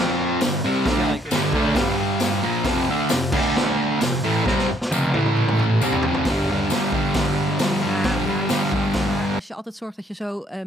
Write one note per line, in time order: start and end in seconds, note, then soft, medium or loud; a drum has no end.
0.00 0.41 F3 medium
0.00 0.41 C4 loud
0.00 0.41 F4 loud
0.41 0.59 G2 medium
0.41 0.60 D3 medium
0.41 snare loud
0.41 open hi-hat medium
0.41 tambourine medium
0.65 0.86 C3 medium
0.65 0.87 G3 loud
0.65 0.87 C4 loud
0.86 1.08 D3 medium
0.86 1.09 A3 loud
0.86 1.09 D4 loud
0.86 kick loud
0.86 snare loud
0.86 open hi-hat medium
1.10 muted distorted electric guitar stroke medium
1.31 1.54 G2 medium
1.31 1.53 D3 loud
1.31 1.54 G3 loud
1.31 snare loud
1.31 open hi-hat medium
1.31 tambourine medium
1.53 1.75 D3 loud
1.53 1.76 A3 loud
1.53 1.76 D4 loud
1.53 kick loud
1.75 2.43 G2 loud
1.75 2.43 D3 medium
1.75 2.43 G3 loud
1.75 kick loud
1.75 snare loud
1.75 open hi-hat medium
2.20 snare loud
2.20 open hi-hat medium
2.20 tambourine loud
2.43 2.65 A#2 loud
2.43 2.65 F3 loud
2.43 2.66 A#3 loud
2.64 2.88 F2 medium
2.64 2.88 C3 loud
2.64 2.88 F3 loud
2.64 kick loud
2.64 snare loud
2.64 open hi-hat medium
2.90 3.11 D3 loud
2.90 3.11 A3 loud
2.90 3.11 D4 loud
3.09 3.29 F2 medium
3.09 3.29 C3 medium
3.09 snare loud
3.09 open hi-hat medium
3.09 tambourine loud
3.32 4.00 D3 medium
3.32 4.00 A3 loud
3.32 4.01 D4 loud
3.32 kick loud
3.32 crash loud
3.56 snare loud
4.01 4.19 F2 medium
4.01 4.19 C3 medium
4.01 snare loud
4.01 open hi-hat medium
4.01 tambourine medium
4.24 4.45 A2 medium
4.24 4.46 E3 medium
4.24 4.46 A3 loud
4.45 4.67 C3 medium
4.45 4.68 G3 loud
4.45 4.68 C4 loud
4.45 kick loud
4.45 snare medium
4.59 snare medium
4.71 muted distorted electric guitar stroke medium
4.82 snare medium
4.91 5.13 F2 medium
4.91 5.13 C3 medium
4.91 5.13 F3 medium
4.91 high tom medium
4.91 tambourine loud
5.14 5.80 A2 loud
5.14 5.81 E3 loud
5.14 5.81 A3 medium
5.14 high tom medium
5.26 mid tom medium
5.48 mid tom medium
5.59 mid tom medium
5.82 6.03 C3 loud
5.82 6.03 G3 medium
5.82 6.04 C4 loud
5.82 mid tom loud
5.82 tambourine loud
5.92 floor tom medium
6.03 6.26 F2 loud
6.03 6.27 C3 medium
6.03 floor tom loud
6.07 6.27 F3 loud
6.14 floor tom medium
6.25 6.71 G2 loud
6.25 kick loud
6.25 snare loud
6.25 open hi-hat medium
6.30 6.52 D3 medium
6.30 6.50 G3 loud
6.51 6.73 D3 medium
6.51 6.74 G3 medium
6.70 7.60 G2 medium
6.70 6.96 D3 medium
6.70 snare loud
6.70 open hi-hat medium
6.70 tambourine loud
6.75 6.93 G3 medium
6.92 7.63 G3 medium
6.92 kick medium
6.97 7.62 D3 medium
7.14 kick loud
7.14 snare loud
7.14 open hi-hat medium
7.59 8.05 G2 medium
7.59 7.85 D3 medium
7.59 snare loud
7.59 open hi-hat medium
7.59 tambourine medium
7.64 7.82 G3 medium
7.82 8.05 D3 medium
7.82 8.07 G3 medium
8.04 8.49 G2 medium
8.04 8.28 D3 medium
8.04 8.26 G3 medium
8.04 kick loud
8.04 snare loud
8.04 open hi-hat medium
8.26 8.49 D3 medium
8.26 8.52 G3 medium
8.49 9.39 G2 medium
8.49 8.74 D3 medium
8.49 8.72 G3 medium
8.49 snare loud
8.49 open hi-hat medium
8.49 tambourine loud
8.72 9.39 D3 medium
8.72 9.39 G3 medium
8.72 kick medium
8.93 kick loud
8.93 snare loud
8.93 open hi-hat medium